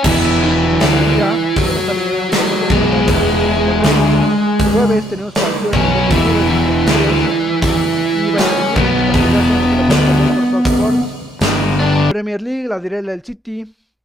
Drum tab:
CC |x-------|--------|--------|--------|
HH |--o-o-o-|o-o-o-o-|o-o-o-o-|o-o-o-o-|
SD |--o---o-|--o---o-|--o---o-|--o---o-|
BD |o---o--o|o---o--o|o---o--o|o---o---|